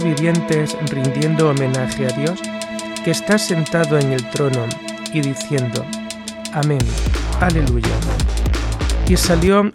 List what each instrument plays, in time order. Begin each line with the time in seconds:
Already playing: string section A3 E4 B4
0.17 closed hi-hat
0.35 closed hi-hat
0.52 closed hi-hat
0.70 closed hi-hat
0.87 closed hi-hat
1.05 closed hi-hat
1.22 string section E5, closed hi-hat
1.39 closed hi-hat
1.57 closed hi-hat
1.74 closed hi-hat
1.92 closed hi-hat
2.09 closed hi-hat
2.27 closed hi-hat
2.44 closed hi-hat
2.62 closed hi-hat
2.79 closed hi-hat
2.96 closed hi-hat
3.14 closed hi-hat
3.31 closed hi-hat
3.49 closed hi-hat
3.66 closed hi-hat
3.84 closed hi-hat
4.01 closed hi-hat
4.19 closed hi-hat
4.36 closed hi-hat
4.53 closed hi-hat
4.71 closed hi-hat
4.88 closed hi-hat
5.06 closed hi-hat
5.23 closed hi-hat
5.41 closed hi-hat
5.58 closed hi-hat
5.76 closed hi-hat
5.93 closed hi-hat
6.10 closed hi-hat
6.28 closed hi-hat
6.45 closed hi-hat
6.63 closed hi-hat
6.80 detuned saw bass A1, kick, closed hi-hat, crash
6.89 snare
6.98 snare, closed hi-hat
7.06 kick
7.15 snare, closed hi-hat
7.32 detuned saw bass B1, closed hi-hat
7.41 kick
7.50 closed hi-hat
7.59 cross-stick
7.67 kick, closed hi-hat
7.85 wobble bass A1, snare, closed hi-hat
7.94 snare
8.02 snare, closed hi-hat, open hi-hat
8.11 cross-stick, snare
8.20 detuned saw bass A1, kick, closed hi-hat
8.28 snare
8.37 closed hi-hat
8.46 kick
8.55 snare, closed hi-hat
8.63 cross-stick
8.72 closed hi-hat
8.81 kick, cross-stick, snare
8.90 detuned saw bass A1, closed hi-hat
9.07 detuned saw bass A1, kick, closed hi-hat
9.16 cross-stick, snare
9.24 wobble bass B1, snare, closed hi-hat
9.33 snare
9.42 kick, snare, closed hi-hat, open hi-hat